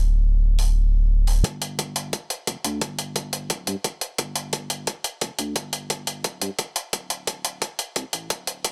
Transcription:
0.00 1.43 D1 medium
0.59 open hi-hat medium
1.27 open hi-hat medium
1.44 2.12 G1 loud
1.44 kick medium
1.44 closed hi-hat medium
1.62 closed hi-hat loud
1.79 kick medium
1.79 closed hi-hat medium
1.96 closed hi-hat medium
2.13 kick loud
2.13 closed hi-hat medium
2.30 closed hi-hat medium
2.47 2.55 F1 medium
2.47 kick medium
2.47 closed hi-hat medium
2.64 2.80 D2 loud
2.64 closed hi-hat medium
2.81 3.49 G1 loud
2.81 kick medium
2.81 closed hi-hat medium
2.99 closed hi-hat medium
3.16 kick medium
3.16 closed hi-hat medium
3.33 closed hi-hat loud
3.50 3.66 D1 loud
3.50 kick loud
3.50 closed hi-hat medium
3.67 3.75 G2 medium
3.67 closed hi-hat medium
3.84 kick medium
3.84 closed hi-hat medium
4.01 closed hi-hat medium
4.18 4.86 G1 loud
4.18 kick loud
4.18 closed hi-hat medium
4.36 closed hi-hat medium
4.53 kick medium
4.53 closed hi-hat medium
4.70 closed hi-hat medium
4.87 kick medium
4.87 closed hi-hat medium
5.04 closed hi-hat medium
5.21 5.30 F1 loud
5.21 kick loud
5.21 closed hi-hat medium
5.39 5.54 D2 loud
5.39 closed hi-hat medium
5.56 6.23 G1 loud
5.56 kick medium
5.56 closed hi-hat medium
5.73 closed hi-hat medium
5.90 kick medium
5.90 closed hi-hat medium
6.07 closed hi-hat medium
6.24 6.40 D1 loud
6.24 kick medium
6.24 closed hi-hat medium
6.42 6.50 G2 medium
6.42 closed hi-hat medium
6.59 kick loud
6.59 closed hi-hat medium
6.76 closed hi-hat medium
6.93 7.60 D1 loud
6.93 kick loud
6.93 closed hi-hat medium
7.10 closed hi-hat medium
7.27 kick loud
7.27 closed hi-hat medium
7.45 closed hi-hat medium
7.62 kick loud
7.62 closed hi-hat medium
7.79 closed hi-hat medium
7.96 8.04 C2 loud
7.96 kick loud
7.96 closed hi-hat medium
8.13 8.29 A1 loud
8.13 closed hi-hat medium
8.30 8.72 D1 medium
8.30 kick loud
8.30 closed hi-hat medium
8.47 closed hi-hat medium
8.64 kick loud
8.64 closed hi-hat medium

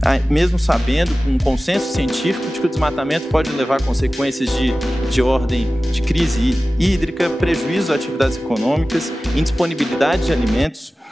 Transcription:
0.04 1.04 A1 loud
0.04 kick medium
0.04 open hi-hat medium
0.38 open hi-hat medium
0.58 closed hi-hat soft
0.72 snare loud
0.72 open hi-hat medium
1.06 1.37 A1 medium
1.06 snare soft
1.06 open hi-hat medium
1.40 1.58 E1 medium
1.40 kick loud
1.40 open hi-hat medium
1.74 1.90 C4 medium
1.74 1.90 E4 medium
1.74 1.90 G4 medium
1.74 1.90 B4 medium
1.74 open hi-hat medium
1.94 4.44 C4 medium
1.94 4.44 E4 medium
1.94 4.44 G4 medium
1.94 4.45 B4 medium
1.94 kick medium
2.08 snare loud
2.08 open hi-hat medium
2.31 snare medium
2.43 snare soft
2.43 open hi-hat medium
2.76 kick loud
2.76 open hi-hat medium
3.11 open hi-hat medium
3.31 kick medium
3.45 snare loud
3.45 open hi-hat medium
3.79 4.10 A1 medium
3.79 open hi-hat medium
3.99 kick medium
4.13 open hi-hat medium
4.47 4.78 A1 loud
4.47 4.63 C4 medium
4.47 4.63 E4 medium
4.47 4.63 G4 medium
4.47 4.63 B4 medium
4.47 open hi-hat medium
4.67 7.16 C4 medium
4.67 7.17 E4 medium
4.67 7.17 G4 medium
4.67 7.17 B4 medium
4.67 closed hi-hat soft
4.81 5.47 A1 medium
4.81 snare loud
4.81 open hi-hat medium
5.03 snare soft
5.15 kick medium
5.15 open hi-hat medium
5.49 6.49 A1 loud
5.49 kick loud
5.49 open hi-hat medium
5.83 open hi-hat medium
6.04 closed hi-hat soft
6.18 snare loud
6.18 open hi-hat medium
6.52 6.83 A1 medium
6.52 open hi-hat medium
6.86 7.04 E1 medium
6.86 kick loud
6.86 open hi-hat medium
7.20 7.35 C4 medium
7.20 7.35 E4 medium
7.20 7.35 G4 medium
7.20 7.36 B4 medium
7.20 open hi-hat medium
7.39 9.89 C4 medium
7.39 9.89 E4 medium
7.39 9.89 G4 medium
7.39 9.90 B4 medium
7.39 kick medium
7.54 snare loud
7.54 open hi-hat medium
7.76 snare medium
7.88 snare soft
7.88 open hi-hat medium
8.22 kick loud
8.22 open hi-hat medium
8.56 open hi-hat medium
8.76 kick loud
8.90 snare loud
8.90 open hi-hat medium
9.24 9.55 A1 medium
9.24 snare loud
9.24 open hi-hat medium
9.58 open hi-hat medium
9.78 snare loud
9.78 open hi-hat medium
9.92 10.08 C4 medium
9.92 10.08 E4 medium
9.92 10.08 G4 medium
9.92 10.08 B4 loud
10.12 10.58 A1 medium
10.12 10.65 C4 medium
10.12 10.65 E4 medium
10.12 10.65 G4 medium
10.12 10.65 B4 medium
10.12 open hi-hat medium
10.26 snare loud
10.26 open hi-hat medium
10.47 snare loud
10.47 open hi-hat medium
10.60 10.65 C2 loud
10.60 kick medium
10.60 open hi-hat medium

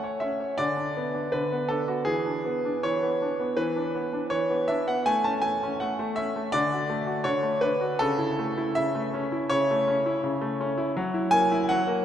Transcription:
0.00 0.57 A3 soft
0.00 0.33 C#5 medium
0.00 0.21 F#5 medium
0.20 0.51 C#4 soft
0.20 0.58 E5 medium
0.40 0.59 C#5 soft
0.58 1.32 D3 medium
0.58 1.33 D5 medium
0.77 1.07 D4 soft
0.97 1.26 B3 soft
1.14 1.44 D4 soft
1.32 2.06 D3 medium
1.32 1.70 B4 medium
1.52 1.82 B3 soft
1.68 2.00 D4 soft
1.68 1.88 A4 medium
1.88 2.07 B3 soft
1.88 2.07 F#4 medium
2.05 2.83 E3 medium
2.05 2.83 G#4 medium
2.26 2.57 D4 soft
2.46 2.76 B3 medium
2.65 2.95 D4 soft
2.83 3.56 E3 medium
2.83 3.58 C#5 medium
3.03 3.33 B3 medium
3.22 3.51 D4 soft
3.40 3.70 B3 medium
3.57 4.30 E3 medium
3.57 4.31 B4 medium
3.76 4.06 D4 soft
3.95 4.25 B3 soft
4.13 4.43 D4 soft
4.30 5.03 E3 medium
4.30 4.68 C#5 medium
4.50 4.80 B3 medium
4.68 4.99 D4 medium
4.68 4.87 E5 medium
4.88 5.06 B3 soft
4.88 5.06 F#5 medium
5.06 5.41 A3 medium
5.06 5.24 G#5 loud
5.24 5.54 C#4 soft
5.24 5.43 A5 medium
5.42 5.72 A3 medium
5.42 5.79 G#5 medium
5.63 5.92 C#4 medium
5.80 5.98 A3 medium
5.80 6.17 F#5 medium
5.99 6.28 A3 medium
6.16 6.46 C#4 medium
6.16 6.53 E5 loud
6.36 6.54 A3 medium
6.52 7.23 D3 medium
6.52 7.25 D5 loud
6.72 7.01 F#4 medium
6.90 7.19 A3 medium
7.06 7.36 F#4 medium
7.24 7.97 D3 medium
7.24 7.62 C#5 medium
7.43 7.73 A3 medium
7.61 7.92 D4 medium
7.61 7.99 B4 medium
7.81 8.00 F#4 medium
7.99 8.75 C#3 medium
7.99 8.75 A4 loud
8.18 8.49 E4 medium
8.39 8.69 A3 medium
8.57 8.87 E4 medium
8.75 9.49 C#3 medium
8.75 9.49 E5 loud
8.95 9.24 A3 medium
9.14 9.43 C#4 medium
9.32 9.61 E4 medium
9.49 10.22 C#3 medium
9.49 10.22 C#5 loud
9.71 9.98 A3 medium
9.88 10.16 C#4 medium
10.06 10.34 E4 medium
10.23 10.94 C#3 medium
10.41 10.70 A3 medium
10.61 10.89 C#4 medium
10.78 10.95 E4 medium
10.97 11.69 F#3 medium
11.14 11.43 E4 medium
11.31 11.61 A#3 medium
11.31 11.67 G#5 loud
11.52 11.80 E4 medium
11.69 12.04 F#3 medium
11.69 12.04 F#5 loud
11.87 12.04 A#3 medium

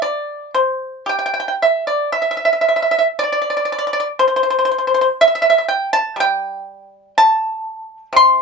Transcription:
0.02 0.50 D5 medium
0.54 1.04 C5 medium
1.06 1.83 G4 medium
1.06 1.16 G5 medium
1.19 1.24 G5 medium
1.26 1.32 G5 medium
1.34 1.39 G5 soft
1.40 1.47 G5 medium
1.48 1.55 G5 soft
1.62 1.86 E5 medium
1.87 2.12 D5 medium
2.12 2.20 E5 medium
2.22 2.29 E5 medium
2.31 2.36 E5 medium
2.37 2.44 E5 medium
2.45 2.52 E5 medium
2.53 2.60 E5 soft
2.61 2.67 E5 medium
2.69 2.75 E5 soft
2.76 2.81 E5 medium
2.82 2.90 E5 soft
2.91 2.97 E5 medium
2.99 3.06 E5 medium
3.19 3.22 D5 medium
3.24 3.31 D5 medium
3.32 3.40 D5 medium
3.42 3.48 D5 soft
3.50 3.56 D5 medium
3.57 3.63 D5 medium
3.65 3.71 D5 medium
3.72 3.77 D5 medium
3.79 3.85 D5 medium
3.87 3.92 D5 soft
3.93 3.99 D5 medium
4.00 4.07 D5 medium
4.19 4.26 C5 medium
4.28 4.34 C5 medium
4.36 4.42 C5 medium
4.43 4.49 C5 medium
4.50 4.56 C5 medium
4.59 4.64 C5 medium
4.65 4.70 C5 medium
4.71 4.77 C5 soft
4.78 4.85 C5 soft
4.87 4.93 C5 soft
4.94 5.00 C5 medium
5.01 5.08 C5 medium
5.21 5.26 E5 medium
5.28 5.34 E5 medium
5.35 5.41 E5 medium
5.42 5.49 E5 medium
5.50 5.56 E5 medium
5.58 5.64 E5 medium
5.69 5.92 G5 medium
5.93 6.16 A5 loud
6.16 8.12 G3 medium
6.20 7.14 G5 loud
7.18 8.13 A5 loud
8.13 8.42 C3 medium
8.13 8.42 C6 loud

